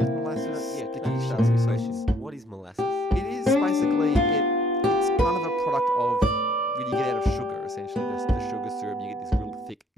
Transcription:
Already playing: steel-string acoustic guitar A#3 C4 E4
0.00 steel-string acoustic guitar C3
0.36 steel-string acoustic guitar C4
1.05 steel-string acoustic guitar C3
1.38 steel-string acoustic guitar A#2
2.08 steel-string acoustic guitar G2, kick
2.79 steel-string acoustic guitar G4
3.11 steel-string acoustic guitar G2, kick
3.46 steel-string acoustic guitar D4
3.82 steel-string acoustic guitar B3
4.15 steel-string acoustic guitar G2 F4, kick
4.84 steel-string acoustic guitar G4
5.19 steel-string acoustic guitar G2 B4, kick
6.22 steel-string acoustic guitar G2 D5, kick
6.92 steel-string acoustic guitar G4
7.26 steel-string acoustic guitar G2, kick
7.96 steel-string acoustic guitar B3
8.29 steel-string acoustic guitar G2, kick
9.32 steel-string acoustic guitar G2, kick

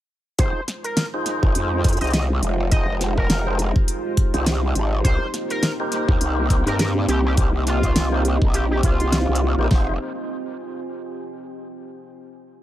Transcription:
0.39 wobble bass F1, analog synth pad G#3 D#4 F4 C5, tonewheel organ D#4 F4 G#4 C5, ambient pad F4, analog synth lead C5, kick, closed hi-hat
0.68 snare, closed hi-hat
0.84 analog synth lead A#4, ambient pad C5, closed hi-hat
0.97 snare, closed hi-hat
1.14 tonewheel organ D#4 F4 G#4 C5
1.26 snare, closed hi-hat
1.43 wobble bass G#1, kick
1.55 wobble bass F2, closed hi-hat
1.84 tonewheel organ D#4 F4 G#4 C5, kick, snare, closed hi-hat
1.88 closed hi-hat
1.93 closed hi-hat
1.97 analog synth lead D#5, closed hi-hat
2.01 wobble bass C2, tonewheel organ D#4 F4 G#4 C5, closed hi-hat
2.04 closed hi-hat
2.07 closed hi-hat
2.10 analog synth lead D#5, snare, closed hi-hat
2.13 closed hi-hat
2.42 wobble bass F1, closed hi-hat
2.71 tonewheel organ D#4 F4 G#4 C5, analog synth pad G4, analog synth lead D#5, kick, closed hi-hat
3.01 snare, closed hi-hat
3.18 analog synth lead A#4, kick
3.30 wobble bass F1, snare, closed hi-hat
3.47 tonewheel organ D#4 F4 G#4 C5
3.59 closed hi-hat
3.76 kick
3.88 closed hi-hat
4.17 kick, closed hi-hat
4.34 wobble bass C2, tonewheel organ D#4 F4 G#4 C5, closed hi-hat
4.46 snare, closed hi-hat
4.75 wobble bass G#1, closed hi-hat
5.04 wobble bass C2, analog synth pad A#3, ambient pad C4, tonewheel organ D#4 G4 A#4 C5, analog synth lead C5, kick, closed hi-hat
5.11 ambient pad G4
5.34 snare, closed hi-hat
5.50 analog synth lead A#4, closed hi-hat
5.63 snare, closed hi-hat
5.80 tonewheel organ D#4 G4 A#4 C5, ambient pad D#5
5.92 snare, closed hi-hat
6.08 wobble bass D#2, kick
6.21 wobble bass C2, closed hi-hat
6.50 tonewheel organ D#4 G4 A#4 C5, kick, snare, closed hi-hat
6.66 wobble bass G2, tonewheel organ D#4 G4 A#4 C5, analog synth lead A#4, closed hi-hat
6.79 analog synth lead A#4, snare, closed hi-hat
7.08 wobble bass C2, analog synth lead G4, closed hi-hat
7.26 analog synth lead G4
7.37 tonewheel organ D#4 G4 A#4 C5, kick, closed hi-hat
7.67 analog synth lead F4, snare, closed hi-hat
7.83 kick, closed hi-hat
7.96 wobble bass C2, snare, closed hi-hat
8.12 tonewheel organ D#4 G4 A#4 C5
8.25 closed hi-hat
8.42 wobble bass A#1, kick
8.54 analog synth lead G4, closed hi-hat
8.71 analog synth lead G4
8.83 wobble bass C2, analog synth lead F4, kick, closed hi-hat
9.00 closed hi-hat
9.12 snare, closed hi-hat
9.29 wobble bass C2
9.35 closed hi-hat
9.58 wobble bass A#1, tonewheel organ D#4 G4 A#4 C5
9.69 wobble bass F1, tonewheel organ D#4 F4 G#4 C5, ambient pad F4, kick, snare
9.80 ambient pad C5
9.89 ambient pad G5
9.96 ambient pad G#5

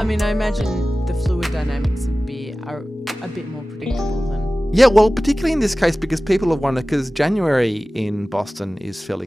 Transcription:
Already playing: fm electric piano D#3 A#3 D4 F4 G4 A#4
0.03 808-style bass D#2
0.19 808-style bass D#1, fm electric piano D5, closed hi-hat
0.44 fm electric piano A#4
0.57 808-style bass A#1, fm electric piano A#2 A#3, kick
0.62 fm electric piano C4 D#4 G#4
1.26 808-style bass A#1, kick
1.44 clap
1.67 808-style bass G#1
1.84 808-style bass A#1, kick
3.08 clap
3.82 fm electric piano D#3
3.86 fm electric piano A#3
3.90 808-style bass D#1, fm electric piano D4
3.95 fm electric piano F4
3.99 fm electric piano G4

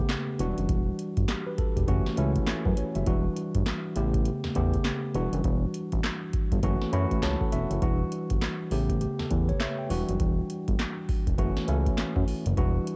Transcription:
Already playing: tine electric piano C#3 A3 B3 G4
0.09 snare, clap, closed hi-hat
0.39 analog synth bass E1, tine electric piano E3 F#3 D4 F#4, closed hi-hat
0.46 tine electric piano G3
0.58 analog synth bass F#1, closed hi-hat
0.69 analog synth bass E1, kick, closed hi-hat
0.99 closed hi-hat
1.17 analog synth bass G1, kick, closed hi-hat
1.28 tine electric piano G4, snare, clap, closed hi-hat
1.47 tine electric piano B4
1.58 analog synth bass E1, tine electric piano A4, kick, closed hi-hat
1.76 analog synth bass E1, tine electric piano G4, kick, closed hi-hat
1.87 analog synth bass F#1, tine electric piano E3 A3 C#4 F#4, kick, closed hi-hat
2.06 analog synth bass C#2, snare
2.17 analog synth bass C#2, tine electric piano E3 A3 C#4 E4, closed hi-hat
2.36 kick, closed hi-hat
2.47 tine electric piano A4, snare, clap, closed hi-hat
2.65 analog synth bass F#2, tine electric piano B4, kick
2.77 tine electric piano C#5, closed hi-hat
2.95 analog synth bass F#1, tine electric piano E5, closed hi-hat
3.06 analog synth bass E1, tine electric piano E3 G3 D4 F#4, kick, closed hi-hat
3.36 closed hi-hat
3.54 analog synth bass G1, kick, closed hi-hat
3.66 snare, clap, closed hi-hat
3.95 analog synth bass A1, tine electric piano C#3 A3 B3 G4, closed hi-hat
4.14 kick, closed hi-hat
4.25 closed hi-hat
4.44 analog synth bass E2, snare
4.55 analog synth bass E2, tine electric piano C#3 A3 B3 G4, kick, closed hi-hat
4.73 kick, closed hi-hat
4.85 snare, clap, closed hi-hat
5.14 analog synth bass E1, tine electric piano E3 G3 D4 F#4, closed hi-hat
5.33 analog synth bass F#1, closed hi-hat
5.44 analog synth bass E1, kick, closed hi-hat
5.74 closed hi-hat
5.92 analog synth bass A1, kick, closed hi-hat
6.04 snare, clap, closed hi-hat
6.33 analog synth bass G1, kick, closed hi-hat
6.52 analog synth bass G1, kick, closed hi-hat
6.63 analog synth bass F#1, tine electric piano E3 A3 C#4 F#4, kick, closed hi-hat
6.82 snare
6.92 analog synth bass F#2, tine electric piano E3 A3 C#4 F#4 B5, closed hi-hat
7.11 analog synth bass A1, kick, closed hi-hat
7.23 analog synth bass C#2, tine electric piano C#5 A5, snare, clap, closed hi-hat
7.41 tine electric piano A4 F#5, kick
7.52 analog synth bass E1, tine electric piano F#4 E5, closed hi-hat
7.70 analog synth bass F#1, tine electric piano E4, closed hi-hat
7.81 analog synth bass E1, tine electric piano E3 G3 D4 F#4, kick, closed hi-hat
8.12 closed hi-hat
8.30 analog synth bass G1, kick, closed hi-hat
8.42 snare, clap, closed hi-hat
8.71 analog synth bass A1, tine electric piano C#3 A3 B3 G4, open hi-hat
8.90 kick, closed hi-hat
9.01 tine electric piano G4, closed hi-hat
9.19 analog synth bass E2, tine electric piano A4, snare
9.30 analog synth bass E2, tine electric piano B4, kick, closed hi-hat
9.49 tine electric piano C#5, kick, closed hi-hat
9.60 tine electric piano E5, snare, clap, closed hi-hat
9.78 tine electric piano G5
9.89 analog synth bass E1, tine electric piano E3 G3 D4 F#4, open hi-hat
10.08 analog synth bass F#1, closed hi-hat
10.20 analog synth bass E1, kick, closed hi-hat
10.50 closed hi-hat
10.68 analog synth bass G1, kick, closed hi-hat
10.79 snare, clap, closed hi-hat
11.09 analog synth bass E1, kick, open hi-hat
11.27 analog synth bass E1, kick, closed hi-hat
11.38 analog synth bass F#1, tine electric piano E3 A3 C#4 F#4, kick, closed hi-hat
11.57 analog synth bass C#2, snare
11.68 analog synth bass C#2, tine electric piano E3 A3 C#4 E4, closed hi-hat
11.86 kick, closed hi-hat
11.98 snare, clap, closed hi-hat
12.16 analog synth bass F#2, kick
12.28 open hi-hat
12.46 analog synth bass F#1, closed hi-hat
12.57 analog synth bass E1, tine electric piano E3 G3 D4 F#4, kick, closed hi-hat
12.87 closed hi-hat

